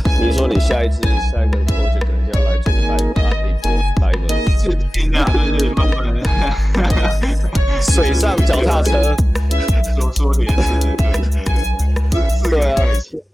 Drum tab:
HH |--x---x---x---x-|--x---x---x---x-|--x---x---x---x-|--x---x---x---x-|
SH |----------------|----------------|----------------|xxxxxxxxxxxxxxxx|
SD |----r-r--r--r---|----r----r------|----r-r--r--r---|----r----r------|
BD |o--o--o---o---o-|o--o----o--o----|o--o--o---o---o-|o--o----o--o----|

HH |--x---x---x---x-|
SH |xxxxxxxxxxxxxxxx|
SD |----r-r--r--r---|
BD |o--o--o---o---o-|